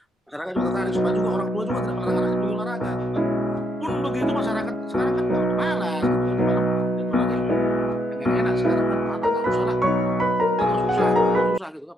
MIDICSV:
0, 0, Header, 1, 2, 480
1, 0, Start_track
1, 0, Key_signature, 5, "major"
1, 0, Tempo, 374298
1, 727, Time_signature, 3, 2, 24, 8
1, 3128, Tempo, 356930
1, 6968, Tempo, 364299
1, 9848, Tempo, 393443
1, 12248, Tempo, 383142
1, 14917, End_track
2, 0, Start_track
2, 0, Title_t, "Upright piano"
2, 0, Program_c, 0, 0
2, 718, Note_on_c, 0, 35, 37
2, 718, Note_on_c, 0, 47, 34
2, 978, Control_c, 0, 64, 127
2, 1196, Note_off_c, 0, 35, 0
2, 1196, Note_off_c, 0, 47, 0
2, 1218, Note_on_c, 0, 54, 32
2, 1223, Note_on_c, 0, 59, 32
2, 1225, Note_on_c, 0, 63, 35
2, 1724, Control_c, 0, 64, 0
2, 2127, Note_off_c, 0, 54, 0
2, 2129, Note_off_c, 0, 59, 0
2, 2130, Note_off_c, 0, 63, 0
2, 2172, Note_on_c, 0, 35, 42
2, 2175, Note_on_c, 0, 47, 34
2, 2403, Control_c, 0, 64, 127
2, 2623, Note_off_c, 0, 35, 0
2, 2625, Note_off_c, 0, 47, 0
2, 2651, Note_on_c, 0, 59, 30
2, 2652, Note_on_c, 0, 54, 34
2, 2663, Note_on_c, 0, 63, 35
2, 3142, Control_c, 0, 64, 0
2, 3562, Note_off_c, 0, 59, 0
2, 3563, Note_off_c, 0, 54, 0
2, 3568, Note_off_c, 0, 63, 0
2, 3618, Note_on_c, 0, 47, 35
2, 3622, Note_on_c, 0, 35, 39
2, 3835, Control_c, 0, 64, 127
2, 4078, Note_off_c, 0, 47, 0
2, 4080, Note_off_c, 0, 35, 0
2, 4094, Note_on_c, 0, 56, 37
2, 4104, Note_on_c, 0, 61, 35
2, 4106, Note_on_c, 0, 64, 38
2, 4601, Control_c, 0, 64, 0
2, 5008, Note_off_c, 0, 56, 0
2, 5013, Note_off_c, 0, 61, 0
2, 5014, Note_off_c, 0, 64, 0
2, 5058, Note_on_c, 0, 47, 40
2, 5067, Note_on_c, 0, 35, 42
2, 5268, Control_c, 0, 64, 127
2, 5505, Note_off_c, 0, 47, 0
2, 5509, Note_off_c, 0, 35, 0
2, 5510, Note_on_c, 0, 56, 37
2, 5522, Note_on_c, 0, 61, 36
2, 5522, Note_on_c, 0, 64, 39
2, 6023, Control_c, 0, 64, 0
2, 6436, Note_off_c, 0, 56, 0
2, 6442, Note_off_c, 0, 61, 0
2, 6442, Note_off_c, 0, 64, 0
2, 6492, Note_on_c, 0, 35, 49
2, 6494, Note_on_c, 0, 47, 45
2, 6724, Control_c, 0, 64, 127
2, 6952, Note_off_c, 0, 35, 0
2, 6952, Note_off_c, 0, 47, 0
2, 6970, Note_on_c, 0, 54, 38
2, 6974, Note_on_c, 0, 59, 39
2, 6980, Note_on_c, 0, 63, 47
2, 7472, Control_c, 0, 64, 0
2, 7882, Note_off_c, 0, 54, 0
2, 7885, Note_off_c, 0, 59, 0
2, 7888, Note_off_c, 0, 63, 0
2, 7928, Note_on_c, 0, 35, 53
2, 7934, Note_on_c, 0, 47, 48
2, 8195, Control_c, 0, 64, 127
2, 8376, Note_off_c, 0, 35, 0
2, 8379, Note_off_c, 0, 47, 0
2, 8404, Note_on_c, 0, 54, 40
2, 8417, Note_on_c, 0, 59, 43
2, 8417, Note_on_c, 0, 63, 48
2, 8897, Control_c, 0, 64, 0
2, 9318, Note_off_c, 0, 54, 0
2, 9325, Note_off_c, 0, 59, 0
2, 9325, Note_off_c, 0, 63, 0
2, 9388, Note_on_c, 0, 47, 51
2, 9389, Note_on_c, 0, 35, 53
2, 9585, Control_c, 0, 64, 127
2, 9845, Note_off_c, 0, 35, 0
2, 9845, Note_off_c, 0, 47, 0
2, 9862, Note_on_c, 0, 56, 37
2, 9868, Note_on_c, 0, 59, 46
2, 9869, Note_on_c, 0, 64, 42
2, 10336, Control_c, 0, 64, 0
2, 10748, Note_off_c, 0, 56, 0
2, 10752, Note_off_c, 0, 59, 0
2, 10752, Note_off_c, 0, 64, 0
2, 10792, Note_on_c, 0, 35, 54
2, 10795, Note_on_c, 0, 47, 45
2, 11011, Control_c, 0, 64, 127
2, 11249, Note_off_c, 0, 35, 0
2, 11251, Note_off_c, 0, 47, 0
2, 11265, Note_on_c, 0, 59, 36
2, 11266, Note_on_c, 0, 56, 34
2, 11272, Note_on_c, 0, 64, 47
2, 11768, Control_c, 0, 64, 0
2, 11987, Note_on_c, 0, 82, 58
2, 12002, Note_on_c, 0, 70, 41
2, 12200, Note_off_c, 0, 56, 0
2, 12200, Note_off_c, 0, 59, 0
2, 12203, Note_off_c, 0, 64, 0
2, 12229, Note_off_c, 0, 70, 0
2, 12239, Note_off_c, 0, 82, 0
2, 12240, Note_on_c, 0, 83, 43
2, 12254, Note_on_c, 0, 71, 39
2, 12261, Note_on_c, 0, 35, 41
2, 12268, Note_on_c, 0, 47, 37
2, 12471, Control_c, 0, 64, 127
2, 12693, Note_off_c, 0, 71, 0
2, 12711, Note_on_c, 0, 85, 62
2, 12715, Note_off_c, 0, 35, 0
2, 12719, Note_off_c, 0, 47, 0
2, 12719, Note_off_c, 0, 83, 0
2, 12724, Note_on_c, 0, 73, 49
2, 12735, Note_on_c, 0, 54, 28
2, 12742, Note_on_c, 0, 59, 33
2, 12751, Note_on_c, 0, 63, 31
2, 13172, Note_off_c, 0, 73, 0
2, 13190, Note_on_c, 0, 83, 61
2, 13199, Note_off_c, 0, 85, 0
2, 13202, Note_on_c, 0, 71, 41
2, 13221, Control_c, 0, 64, 0
2, 13438, Note_off_c, 0, 71, 0
2, 13438, Note_on_c, 0, 82, 51
2, 13450, Note_off_c, 0, 83, 0
2, 13457, Note_on_c, 0, 70, 44
2, 13658, Note_off_c, 0, 54, 0
2, 13662, Note_off_c, 0, 59, 0
2, 13666, Note_off_c, 0, 63, 0
2, 13675, Note_on_c, 0, 80, 61
2, 13685, Note_off_c, 0, 70, 0
2, 13692, Note_off_c, 0, 82, 0
2, 13694, Note_on_c, 0, 68, 37
2, 13705, Note_on_c, 0, 35, 44
2, 13708, Note_on_c, 0, 47, 38
2, 13938, Control_c, 0, 64, 127
2, 14025, Note_off_c, 0, 68, 0
2, 14040, Note_off_c, 0, 80, 0
2, 14053, Note_on_c, 0, 78, 56
2, 14161, Note_off_c, 0, 35, 0
2, 14163, Note_off_c, 0, 47, 0
2, 14163, Note_on_c, 0, 80, 57
2, 14174, Note_off_c, 0, 78, 0
2, 14177, Note_on_c, 0, 68, 46
2, 14187, Note_on_c, 0, 54, 32
2, 14194, Note_on_c, 0, 59, 33
2, 14197, Note_on_c, 0, 63, 35
2, 14390, Note_on_c, 0, 82, 63
2, 14402, Note_off_c, 0, 68, 0
2, 14410, Note_on_c, 0, 70, 46
2, 14412, Note_off_c, 0, 80, 0
2, 14629, Note_on_c, 0, 83, 51
2, 14636, Note_off_c, 0, 70, 0
2, 14643, Note_off_c, 0, 82, 0
2, 14645, Note_on_c, 0, 71, 42
2, 14674, Control_c, 0, 64, 0
2, 14917, Note_off_c, 0, 54, 0
2, 14917, Note_off_c, 0, 59, 0
2, 14917, Note_off_c, 0, 63, 0
2, 14917, Note_off_c, 0, 71, 0
2, 14917, Note_off_c, 0, 83, 0
2, 14917, End_track
0, 0, End_of_file